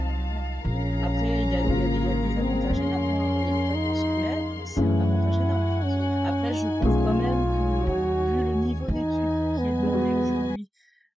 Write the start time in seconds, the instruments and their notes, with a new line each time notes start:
Already playing: upright bass C2, string section F#3 D#5 F5 A5, grand piano A3 C4 D#4 F4 F#4, trombone C4
0.65 upright bass A#1, trombone C#4, string section G#4 A#4 A#5
1.64 upright bass G#1, grand piano C#3 G#3 C5
1.70 trombone A#3, grand piano F4
2.37 grand piano A#3
2.41 trombone C4
2.70 upright bass F2
2.76 trombone C#4, string section C6
3.75 trombone D#4
4.76 upright bass F#2, grand piano E3 A3 C#4 G#4, trombone E4, string section F#5
4.80 string section F#4 G#5
5.84 trombone C#4
6.50 trombone D#4
6.80 upright bass B1, grand piano A3 C#4 D#4, string section D#4 C#5, trombone F4
6.85 grand piano G#4
7.87 upright bass D#2, trombone F#4
8.88 upright bass E2, trombone D#4, string section B4 D#5 G#5
9.58 trombone B3
9.83 grand piano G#3 B3
9.94 grand piano F#4